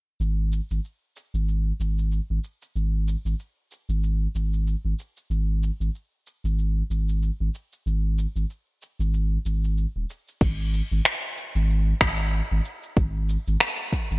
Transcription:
0.20 G#1, shaker
0.52 shaker
0.71 G#1, shaker
0.84 shaker
1.16 shaker
1.34 G#1, shaker
1.48 shaker
1.80 G#1, shaker
1.98 shaker
2.12 shaker
2.30 G#1
2.44 shaker
2.62 shaker
2.75 G#1, shaker
3.08 shaker
3.25 G#1, shaker
3.39 shaker
3.71 shaker
3.89 G#1, shaker
4.03 shaker
4.35 G#1, shaker
4.53 shaker
4.67 shaker
4.85 G#1
4.99 shaker
5.17 shaker
5.30 G#1, shaker
5.63 shaker
5.80 G#1, shaker
5.95 shaker
6.27 shaker
6.44 G#1, shaker
6.58 shaker
6.90 G#1, shaker
7.09 shaker
7.22 shaker
7.40 G#1
7.54 shaker
7.73 shaker
7.86 G#1, shaker
8.18 shaker
8.36 G#1, shaker
8.50 shaker
8.82 shaker
8.99 G#1, shaker
9.14 shaker
9.45 G#1, shaker
9.64 shaker
9.78 shaker
9.96 D#1
10.10 shaker
10.28 shaker
10.41 G#1, kick, crash, shaker
10.73 shaker
10.91 G#1, shaker
11.05 finger snap, shaker
11.37 shaker
11.55 G#1, shaker
11.69 shaker
12.01 G#1, finger snap, kick, shaker
12.19 shaker
12.33 shaker
12.52 G#1
12.65 shaker
12.83 shaker
12.97 G#1, kick, shaker
13.29 shaker
13.47 G#1, shaker
13.60 finger snap, shaker
13.93 kick, shaker
14.11 G#1, shaker

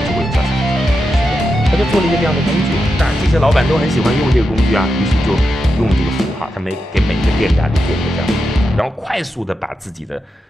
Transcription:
0.07 D1 D2 A2 F5
0.22 A5
0.34 C2 C3 G3 C4 G5, kick, china
0.45 A5
0.52 G5
0.61 F5
0.76 D#5
0.86 D1 D2 A2 D3 D5, kick, china
1.01 D#5
1.13 D2 D3 A3 D4 F5, kick
1.27 F#5
1.39 D1 D2 A2 F5, china
1.54 F#5
1.65 C2 C3 G3 C4 G5, kick
1.83 A5
1.91 F1 F2 C3 F3 A#5, snare, china
2.08 F5
2.45 C2 C3 G3 C4, snare
2.60 high tom
2.72 G#1 G#2 D#3 G#3, mid tom
2.86 floor tom
2.99 D1 D2 A2 D3, kick, crash, china
3.26 D1 D2 A2, kick
3.51 F1 F2 C3 F3, kick, china
4.05 D1 D2 A2 D3, snare, china
4.32 D1 D2 A2, kick
4.58 C2 C3 G3 C4, kick, china
5.11 D1 D2 A2 D3, kick, china
5.37 D2 D3 A3 D4, kick
5.64 D1 D2 A2, kick, china
5.91 C2 C3 G3 C4, kick
6.19 snare, china
6.71 china
6.97 A1 A2 E3 A3, kick
7.21 D1 D2 A2 D3, kick, china
7.47 D1 D2 A2, kick
7.76 F1 F2 C3 F3, kick, china
8.27 D1 D2 A2 D3, snare, china
8.31 D3
8.56 D1 D2 A2, kick

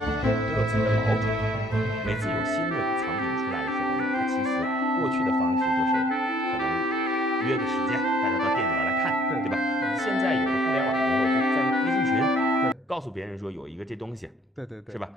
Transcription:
Already playing: D4 F#5
0.06 D2 D3 A3 D4
0.22 A1 A2 A3 C4 E4 E5
0.55 A1 A2 A3 C4
0.72 A1 A2 A3 C4
0.89 A1 A2 A3
1.05 A1 A2 A3 B3
1.21 A1 A2 A3
1.39 A1 A2 A3
1.55 G3
1.71 A1 A2 A3 C5
2.05 A1 A2 A3 B4
2.21 C4 D4 A4 E5
2.71 E4 G4 G5
3.03 A4
3.19 C4 G4 A5
3.52 A4
3.68 D4 G4 G5
4.00 B4
4.14 E4 C5 G5
4.46 D5
4.63 C4 E5 A5
4.82 D4
4.97 E4
5.13 C4
5.61 C4 C5
5.94 B4
6.08 D4 A4 G5
6.13 C4
6.28 E4
6.44 F4
6.59 E4 G4 G5
6.92 A4
7.07 G4
7.41 A4
7.56 D4 G4 A5
7.88 B4
8.03 E4 C5
8.39 D5
8.54 E5 G5
9.02 D4 A5
9.20 G5
9.35 F5
9.51 C5
9.82 B4
9.98 C4 A4 E5
10.46 C4 G4
10.79 A4
10.93 G4
11.25 A4
11.41 D4 G4 G5
11.72 B4
11.88 E4 C5
12.21 D5
12.36 E5 A5
12.53 G5

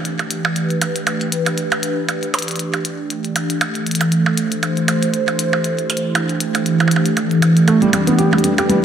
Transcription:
Already playing: E3 A3 D4 G4
0.05 closed hi-hat
0.10 B4
0.19 closed hi-hat, percussion blips
0.31 closed hi-hat
0.45 percussion blips
0.56 closed hi-hat
0.70 closed hi-hat
0.82 closed hi-hat, percussion blips
0.96 closed hi-hat
1.07 closed hi-hat, percussion blips
1.21 closed hi-hat
1.32 closed hi-hat
1.46 closed hi-hat, percussion blips
1.58 closed hi-hat
1.72 closed hi-hat, percussion blips
1.83 closed hi-hat
2.09 closed hi-hat, percussion blips
2.23 closed hi-hat
2.34 closed hi-hat, percussion blips
2.39 closed hi-hat
2.42 closed hi-hat
2.48 closed hi-hat
2.51 closed hi-hat
2.56 closed hi-hat
2.59 closed hi-hat
2.74 closed hi-hat, percussion blips
2.85 closed hi-hat
3.10 closed hi-hat
3.25 closed hi-hat
3.36 closed hi-hat, percussion blips
3.50 closed hi-hat
3.61 closed hi-hat, percussion blips
3.70 A3 D4
3.75 closed hi-hat
3.87 closed hi-hat
3.91 closed hi-hat
3.95 closed hi-hat
4.01 closed hi-hat, percussion blips
4.12 closed hi-hat
4.23 C5, percussion blips
4.31 G4
4.38 closed hi-hat
4.52 closed hi-hat
4.63 closed hi-hat, percussion blips
4.77 closed hi-hat
4.88 closed hi-hat, percussion blips
5.03 closed hi-hat
5.14 closed hi-hat
5.28 closed hi-hat, percussion blips
5.39 closed hi-hat
5.53 percussion blips
5.64 closed hi-hat
5.79 closed hi-hat
5.90 closed hi-hat, percussion blips
5.97 closed hi-hat
6.15 closed hi-hat, percussion blips
6.29 closed hi-hat
6.40 closed hi-hat
6.55 closed hi-hat, percussion blips
6.66 closed hi-hat
6.80 closed hi-hat, percussion blips
6.88 closed hi-hat, percussion blips
6.96 percussion blips
7.06 closed hi-hat
7.17 closed hi-hat, percussion blips
7.31 closed hi-hat
7.42 closed hi-hat, percussion blips
7.57 closed hi-hat
7.68 A3, closed hi-hat, percussion blips
7.82 G3, closed hi-hat
7.93 G3, closed hi-hat, percussion blips
8.04 B3 B4, closed hi-hat
8.18 G4, closed hi-hat
8.33 G3, percussion blips
8.38 closed hi-hat
8.44 G3, closed hi-hat
8.58 G4, closed hi-hat, percussion blips
8.69 G3, closed hi-hat

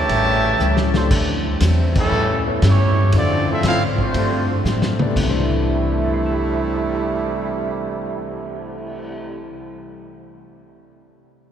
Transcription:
Already playing: C#3 E3 A3 G4 C#5 E5 A5
0.09 A1 A2 G3 C#4 E4, kick, ride
0.60 C#2 A2 G3 C#4 E4, hi-hat pedal
0.77 snare
0.94 F3 A3 D4 E4 G4 A4 C5, snare
1.10 D2 D3 F3 C4 E4, kick, crash
1.60 E2 D3 F3 C4 E4, kick, snare, hi-hat pedal, ride
1.95 C#3 E3 G3 A3 C#4 E4 A4, kick, crash
2.12 A2 G3 C#4 E4
2.46 B3 E4 A4 C#5
2.62 G2 A2 E3 G3 C#4 E4, kick, snare, hi-hat pedal, ride
2.67 A3 E4 G4 C#5
3.12 F2 D3 F3 A3 C4 D4 E4 A4 D5, kick, ride
3.16 F4
3.49 A3 C4 E4 F4 A4 E5
3.63 G#2 D3 F3 A3 C4 E4 F4 A4 F5, kick, snare, hi-hat pedal, ride
3.98 D3 F3 A3 C4 D4 F4 C5, kick
4.14 G2 F3 A3 C4 D4 G4 C5, kick, ride
4.65 G2 A2 F3 A3 C4, snare, hi-hat pedal
4.82 snare
4.99 B3 E4 A4 D5, mid tom
5.04 C3
5.11 C3 A3
5.16 C2 C3 E3 G3 A3 D4 E4, kick, crash
5.23 A3 E4
5.29 D4 C5
5.51 cymbal swell
5.68 E5
5.76 A5
5.84 C6
5.93 E6
6.04 A6
6.14 C7
6.26 E7

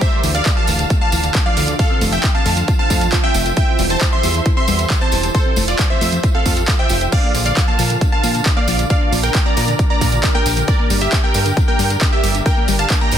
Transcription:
0.01 D3 A3 D4 F4 C5 E5, kick, closed hi-hat, tambourine
0.12 F3
0.23 D2 E3, open hi-hat, tambourine
0.35 D3 D5 F5, closed hi-hat, tambourine
0.45 A3, kick, clap, closed hi-hat, tambourine
0.57 F3 F5 A5
0.67 D1 E3, open hi-hat, tambourine
0.79 D3, closed hi-hat, tambourine
0.90 A3, kick, closed hi-hat, tambourine
1.01 F3 F5 A5
1.12 D1 E3, open hi-hat, tambourine
1.24 D3, closed hi-hat, tambourine
1.35 A3, kick, clap, closed hi-hat, tambourine
1.46 F3 D5 F5
1.57 D2 E3, open hi-hat, tambourine
1.68 D3, closed hi-hat, tambourine
1.79 F3 F4 A4 C5 F5, kick, closed hi-hat, tambourine
1.90 C4
2.01 F1 A3, open hi-hat, tambourine
2.12 F3 E5 G5, closed hi-hat, tambourine
2.24 F4, kick, clap, closed hi-hat
2.34 C4 F5 A5
2.46 F2 A3, open hi-hat, tambourine
2.57 F3, closed hi-hat, tambourine
2.68 F4, kick, closed hi-hat, tambourine
2.79 C4 F5 A5
2.90 F2 A3, kick, open hi-hat, tambourine
3.01 F3, closed hi-hat, tambourine
3.12 F4, kick, clap, closed hi-hat, tambourine
3.24 C4 E5 G5
3.34 F1 A3, open hi-hat, tambourine
3.46 F3, closed hi-hat, tambourine
3.56 E3 E4 G4 E5 G5, kick, closed hi-hat, tambourine
3.68 C4
3.79 E1 G3, open hi-hat, tambourine
3.90 E3 C5 A5, closed hi-hat, tambourine
4.01 kick, clap, closed hi-hat, tambourine
4.12 C4 E5 C6
4.23 E2 G3, open hi-hat, tambourine
4.34 E3, closed hi-hat, tambourine
4.46 E4, kick, closed hi-hat, tambourine
4.57 C4 E5 C6
4.68 E2 G3, open hi-hat, tambourine
4.79 E3, closed hi-hat, tambourine
4.90 E4, kick, clap, closed hi-hat, tambourine
5.01 C4 C5 A5
5.12 E1 G3, open hi-hat, tambourine
5.23 E3, closed hi-hat, tambourine
5.34 F3 F4 A4 C5, kick, closed hi-hat, tambourine
5.46 C4
5.56 F1 A3, open hi-hat, tambourine
5.68 F3 F4 D5, closed hi-hat, tambourine
5.79 kick, clap, closed hi-hat, tambourine
5.90 C4 C5 E5
6.01 F2 A3, open hi-hat, tambourine
6.12 F3, closed hi-hat, tambourine
6.23 F4, kick, closed hi-hat, tambourine
6.35 C4 A4 F5
6.46 F2 A3, kick, open hi-hat, tambourine
6.57 F3, closed hi-hat, tambourine
6.68 A4, kick, clap, closed hi-hat
6.79 C5 E5 G5
6.89 F1 F4, open hi-hat, tambourine
7.01 C5, closed hi-hat, tambourine
7.12 D4 A#4 D5 F5, kick, closed hi-hat, tambourine, crash
7.23 A#3
7.35 A#1 F3, open hi-hat, tambourine
7.45 D3 D5 F5, closed hi-hat, tambourine
7.57 D4, kick, clap, closed hi-hat, tambourine
7.68 A#3 F5 A5
7.79 A#2 F3, open hi-hat, tambourine
7.90 D3, closed hi-hat, tambourine
8.01 D4, kick, closed hi-hat, tambourine
8.12 A#3 F5 A5
8.23 A#2 F3, open hi-hat, tambourine
8.34 D3, closed hi-hat, tambourine
8.46 D4, kick, clap, closed hi-hat
8.57 A#3 D5 F5
8.67 A#1 F3, open hi-hat, tambourine
8.79 D3, closed hi-hat, tambourine
8.90 D4 G4 D5 F5, kick, closed hi-hat, tambourine
9.01 A#3
9.12 A#1 F3, open hi-hat, tambourine
9.23 D3 A#4 G5, closed hi-hat, tambourine
9.34 D4, kick, clap, closed hi-hat, tambourine
9.46 A#3 D5 A#5
9.57 A#2 F3, open hi-hat, tambourine
9.68 D3, closed hi-hat, tambourine
9.79 D4, kick, closed hi-hat, tambourine
9.90 A#3 D5 A#5
10.01 A#2 F3, kick, open hi-hat, tambourine
10.12 D3, closed hi-hat, tambourine
10.23 D4, kick, clap, closed hi-hat, tambourine
10.35 A#3 A#4 G5
10.46 A#1 F3, open hi-hat, tambourine
10.56 D3, closed hi-hat, tambourine
10.68 G3 D4 A#4 D5, kick, closed hi-hat, tambourine
10.79 A#3
10.90 G1 G3, open hi-hat, tambourine
11.01 D3 G4 E5, closed hi-hat, tambourine
11.12 D4, kick, clap, closed hi-hat, tambourine
11.24 A#3 A#4 G5
11.34 G2 G3, open hi-hat, tambourine
11.46 D3, closed hi-hat, tambourine
11.57 D4, kick, closed hi-hat, tambourine
11.68 A#3 A#4 G5
11.79 G2 G3, open hi-hat, tambourine
11.90 D3, closed hi-hat, tambourine
12.01 D4, kick, clap, closed hi-hat
12.12 A#3 G4 E5
12.23 G1 G3, open hi-hat, tambourine
12.35 D3, closed hi-hat, tambourine
12.46 D4 A#4 E5 G5, kick, closed hi-hat, tambourine
12.57 A#3
12.68 G1 G3, open hi-hat, tambourine
12.79 D3 F5 A5, closed hi-hat, tambourine
12.90 D4, kick, clap, closed hi-hat, tambourine
13.01 A#3 G5 A#5
13.11 G2 G3, open hi-hat, tambourine

